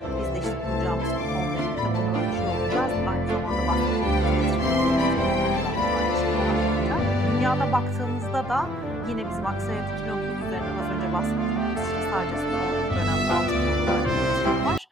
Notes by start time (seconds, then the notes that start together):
Already playing: E3 E5
0.03 C2 C3 E4 A4 C5
0.23 E3 G4 E5
0.42 F3 A3 E4 A4 F5
0.61 C2 A3 C5 A5
1.00 A3 C4 E4 A4 E5 C6
1.18 D2 F3 D4 D5 F5 D6
1.56 A3 C4 D4 F4 E5 C6
1.75 A1 A2 B3 D5 B5
1.94 A3 C5 A5
2.13 G3 A3 D4 F4 B4 G5
2.31 F1 F2 F3 A4 F5
2.49 A3 C5 A5
2.69 A3 B3 D4 F4 D5 B5
2.89 F1 F2 A3 D5 A5
3.27 A3 D4 F4
3.46 D2 F3 B3 G4 D5 B5
3.65 G3 D4 F4
3.82 A3 C5 A5
4.01 D2 G3 B4 G5
4.21 F3 G3 D4 F4 A4 F5
4.40 E3 G4 E5
4.59 E1 E2 E3 G3 C4 E4 C5 E5 C6
4.79 G3 C4 E4
4.97 B3 D5 B5
5.17 E1 E2 G3 C5 G5
5.37 G3 C4 E4
5.54 A3 C5 A5
5.74 D2 F3 A3 B3 D4 F4 A4 D5 B5
6.13 A3 C5 A5
6.34 G3 B4 G5
6.55 F3 A4 F5
6.76 E3 G4 E5
6.97 G1 G2 D3 G3 B3 D4 G4 B4 D5
8.02 A4 A5
8.21 G1 G2 G3 G4 G5
8.42 F1 F2 F3 F4 F5
8.62 E1 E2 E3 E4 E5
8.82 D2 D3 A3 D4 D5
9.02 E1 E2 E3 E4 E5
9.22 F1 F2 F3 F4 F5
9.41 G1 G2 G3 G4 G5
9.63 B3
9.83 A3
10.02 G3
10.22 B3
10.41 A1 A2 A3 C4 A4 A5
10.60 D2 F3 A3 D4 F4 G4 D5 F5 G5
10.79 A3 D4 F4 D5 F5
10.98 F3 A3 E4 F4 D5 E5 F5
11.16 A3 B3 D4 D5 F5
11.36 F3 A3 F4 D5 F5
11.56 A3 D4 G4 D5 F5 G5
11.75 F1 F2 F3 A3 F4 A4 D5 F5 A5
11.95 A3 D4 D5 F5
12.14 F3 A3 C4 F4 D5 F5
12.33 A3 D4 A4 D5 F5 A5
12.51 F3 A3 F4 D5 F5
12.71 A3 C4 D4 D5 F5
12.91 G1 G2 B3 F4 E5 E6
13.28 F3 G3 F4 B4 G5
13.48 D2 B3 D5 D6
13.68 D4
13.86 F3 G3 B3 F4 B4 G5
14.05 C2 C3 G3 C4 E4 C5 C6
14.44 E3 G3 E4 C5 G5
14.64 G1 G2 E5 E6